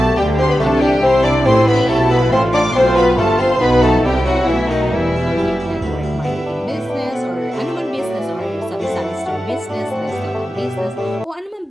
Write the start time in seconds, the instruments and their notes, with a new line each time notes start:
Already playing: double bass section B1, harpsichord B2 D4, cello section B2, bassoon A3, viola section G4, violin section A5
0.16 double bass section D2, harpsichord D3 G4, cello section D3, bassoon G3, viola section G4, violin section G4 G5
0.39 bassoon C4, harpsichord D4, violin section C5 C6
0.49 bassoon B3, violin section B4 B5
0.60 double bass section C2, harpsichord C3 G4, cello section C3, bassoon A3, viola section D4, violin section A4 A5
0.81 bassoon G3, harpsichord D4, violin section G4 G5
1.02 double bass section C2, cello section C3, harpsichord C3, bassoon C4, viola section E4, violin section C5 C6
1.23 bassoon D4, harpsichord E4, violin section D5 D6
1.45 double bass section A1, cello section A2, harpsichord A2 G4, bassoon C4, viola section E4, violin section C5 C6
1.67 bassoon B3, harpsichord E4, violin section B4 B5
1.87 double bass section B1, cello section B2, harpsichord B2 G4, bassoon A3, violin section A4 A5
2.10 bassoon B3, harpsichord E4, violin section B4 B5
2.30 double bass section A1, cello section A2, harpsichord A2, bassoon C4, viola section F4, violin section C5 C6
2.53 bassoon D4, harpsichord F4, violin section D5 D6
2.74 double bass section B1, cello section B2, harpsichord B2 A3, bassoon C4, viola section F4, violin section C5 C6
2.96 bassoon B3, harpsichord F4, violin section B4 B5
3.17 double bass section G1, harpsichord G2 A4, cello section G2, bassoon A3, viola section F4, violin section A4 A5
3.39 bassoon C4, harpsichord F4, violin section C5 C6
3.60 double bass section B1, cello section B2, harpsichord B2, bassoon B3, viola section D#4, violin section B4 B5
3.83 bassoon A3, harpsichord D#4 F#4, violin section A4 A5
4.03 double bass section C2, cello section C3, harpsichord C3, bassoon G3, viola section E4, violin section G4 G5
4.25 bassoon F#3, harpsichord E4, violin section F#4 F#5
4.47 double bass section B1, cello section B2, harpsichord B2, bassoon E3, viola section A3, violin section E4 E5
4.69 bassoon D#3, harpsichord B3 F#4, violin section D#4 D#5
4.92 double bass section E1, cello section E2, harpsichord E2, bassoon E3, viola section G3, violin section E4 E5
5.16 harpsichord E4
5.36 double bass section F#1, cello section F#2, harpsichord F#2 G4
5.60 harpsichord E4
5.81 cello section D2, double bass section D2, harpsichord D2 B4
6.03 harpsichord E4
6.23 cello section G2, harpsichord G2 B3 E4, bassoon B3, viola section B4, violin section E5 G5
6.46 bassoon D4
6.68 cello section A2, harpsichord A2, bassoon E4, violin section E5 G5
6.90 bassoon D4
7.10 cello section B2, harpsichord B2, bassoon C4, viola section A4, violin section E5 F#5
7.33 bassoon B3
7.51 cello section C3, harpsichord C3 C4 E4, bassoon A3
7.56 viola section G4, violin section E5
7.76 bassoon G3
7.97 cello section A2, harpsichord A2, bassoon F#3, viola section F#4, violin section D5 E5
8.19 bassoon E3
8.40 cello section G2, harpsichord G2, bassoon G3, viola section E4, violin section E5 G5
8.62 bassoon A3
8.73 bassoon G3
8.80 cello section F#2, harpsichord A3 C4 E4, bassoon C4, viola section A4
8.84 harpsichord F#2, violin section F#5 A5
9.05 bassoon E4
9.26 cello section G2, harpsichord G2, bassoon F#4, violin section A5
9.49 bassoon E4
9.69 cello section A2, harpsichord A2, bassoon D4, viola section F#4, violin section A5
9.91 bassoon C4
10.07 harpsichord B3 E4
10.12 harpsichord G2, cello section G2, bassoon B3, viola section G4, violin section E5
10.34 bassoon A3
10.55 harpsichord B2, cello section B2, bassoon G3, violin section E5 G5
10.77 bassoon F#3
10.97 harpsichord A2, cello section A2, bassoon G3, viola section E4, violin section E5 G5
11.20 bassoon A3